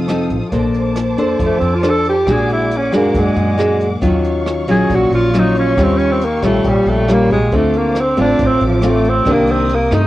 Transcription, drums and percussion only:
0.08 cross-stick, closed hi-hat
0.30 kick, closed hi-hat
0.52 kick, closed hi-hat
0.74 closed hi-hat
0.96 cross-stick, closed hi-hat
1.18 closed hi-hat
1.40 kick, closed hi-hat
1.62 closed hi-hat
1.83 cross-stick, closed hi-hat
2.05 closed hi-hat
2.27 kick, cross-stick, closed hi-hat
2.49 closed hi-hat
2.71 closed hi-hat
2.92 cross-stick, closed hi-hat
3.14 kick, closed hi-hat
3.36 closed hi-hat
3.59 cross-stick, closed hi-hat
3.80 closed hi-hat
4.02 kick, closed hi-hat
4.24 closed hi-hat
4.46 cross-stick, closed hi-hat
4.68 closed hi-hat
4.90 kick, closed hi-hat
5.12 closed hi-hat
5.34 cross-stick, closed hi-hat
5.56 closed hi-hat
5.77 kick, cross-stick, closed hi-hat
5.99 closed hi-hat
6.21 closed hi-hat
6.43 kick, cross-stick, closed hi-hat
6.64 kick, closed hi-hat
6.86 closed hi-hat
7.08 cross-stick, closed hi-hat
7.30 kick, closed hi-hat
7.52 kick, closed hi-hat
7.74 closed hi-hat
7.95 cross-stick, closed hi-hat
8.17 closed hi-hat
8.39 kick, closed hi-hat
8.60 closed hi-hat
8.82 cross-stick, closed hi-hat
9.04 closed hi-hat
9.25 kick, cross-stick, closed hi-hat
9.47 closed hi-hat
9.69 closed hi-hat
9.91 cross-stick, closed hi-hat

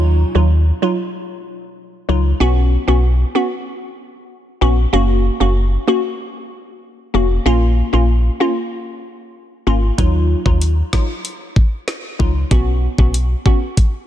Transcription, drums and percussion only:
9.98 kick, closed hi-hat
10.46 kick
10.61 closed hi-hat
10.93 kick, snare
11.25 closed hi-hat
11.56 kick
11.88 cross-stick, snare, closed hi-hat
12.20 kick
12.51 kick, closed hi-hat
12.98 kick
13.14 closed hi-hat
13.46 kick
13.77 kick, closed hi-hat

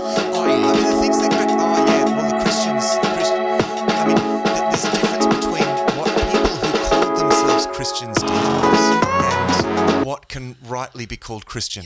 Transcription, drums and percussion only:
0.16 snare, closed hi-hat
0.34 closed hi-hat
0.63 closed hi-hat
0.73 snare, closed hi-hat
0.91 closed hi-hat
1.20 closed hi-hat
1.31 snare, closed hi-hat
1.48 closed hi-hat
1.77 closed hi-hat
1.87 snare, closed hi-hat
2.06 closed hi-hat
2.45 snare, closed hi-hat
2.63 closed hi-hat
2.92 closed hi-hat
3.03 snare, closed hi-hat
3.20 closed hi-hat
3.59 kick, snare, closed hi-hat
3.77 closed hi-hat
3.88 snare
3.96 closed hi-hat
4.16 kick, snare, closed hi-hat
4.45 snare
4.74 kick, snare, closed hi-hat
4.83 snare
4.92 snare, closed hi-hat
5.03 snare
5.20 closed hi-hat
5.31 kick, snare, closed hi-hat
5.49 closed hi-hat
5.51 closed hi-hat
5.54 closed hi-hat
5.57 snare, closed hi-hat
5.77 closed hi-hat
5.88 kick, snare, closed hi-hat
6.05 snare, closed hi-hat
6.16 snare
6.34 snare, closed hi-hat
6.45 kick, snare, closed hi-hat
6.63 snare, closed hi-hat
6.74 snare
6.91 snare
6.96 closed hi-hat
7.02 kick, closed hi-hat
7.31 snare
7.48 snare, closed hi-hat
8.16 kick, closed hi-hat, crash, shaker
8.34 snare, closed hi-hat, shaker
8.37 closed hi-hat
8.40 closed hi-hat
8.42 closed hi-hat, shaker
8.45 closed hi-hat
8.50 closed hi-hat
8.54 closed hi-hat
8.58 closed hi-hat
8.63 closed hi-hat, shaker
8.65 shaker
8.70 snare, closed hi-hat, shaker
8.74 shaker
8.91 closed hi-hat, shaker
9.02 kick, shaker
9.19 kick, shaker
9.30 closed hi-hat, shaker
9.48 snare, closed hi-hat, shaker
9.59 kick, shaker
9.77 closed hi-hat, shaker
9.87 snare, closed hi-hat, shaker

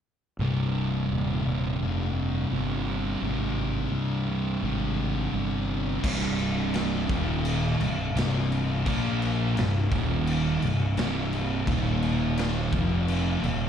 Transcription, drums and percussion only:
6.04 kick, crash
6.39 crash
6.74 snare, crash
7.09 kick, crash
7.45 crash
7.81 crash
8.17 snare, crash
8.52 crash
8.86 kick, crash
9.22 crash
9.57 snare, crash
9.92 kick, crash
10.27 crash
10.62 crash
10.97 snare, crash
11.33 crash
11.67 kick, crash
12.03 crash
12.38 snare, crash
12.73 kick, crash
13.08 crash
13.44 crash

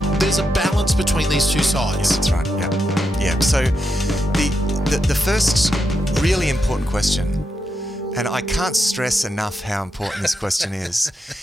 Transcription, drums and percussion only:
0.04 open hi-hat
0.13 snare
0.21 snare, closed hi-hat
0.38 snare, closed hi-hat
0.55 closed hi-hat
0.65 snare
0.72 kick, open hi-hat
0.90 kick, closed hi-hat
1.07 open hi-hat
1.24 closed hi-hat
1.34 snare
1.41 open hi-hat
1.59 snare, closed hi-hat
1.76 open hi-hat
1.93 closed hi-hat
2.11 snare, open hi-hat
2.28 kick, closed hi-hat
2.45 open hi-hat
2.62 closed hi-hat
2.72 snare
2.80 open hi-hat
2.89 snare
2.97 snare, closed hi-hat
3.14 closed hi-hat
3.31 closed hi-hat
3.41 snare
3.48 kick, open hi-hat
3.66 kick, closed hi-hat
3.83 open hi-hat
3.86 open hi-hat
3.89 open hi-hat
3.92 open hi-hat
3.94 open hi-hat
3.98 closed hi-hat, open hi-hat
4.10 snare
4.17 open hi-hat
4.35 snare, closed hi-hat
4.52 open hi-hat
4.69 closed hi-hat
4.86 snare, open hi-hat
5.04 kick, closed hi-hat
5.21 open hi-hat
5.38 closed hi-hat
5.48 snare
5.55 kick, open hi-hat
5.65 snare
5.73 snare, closed hi-hat
5.90 snare, closed hi-hat
6.07 closed hi-hat
6.16 kick, snare
6.24 kick, crash

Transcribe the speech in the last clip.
There's a balance between these two sides. Yeah, that's right. Yeah, yeah. So the the the first really important question, and I can't stress enough how important this question is,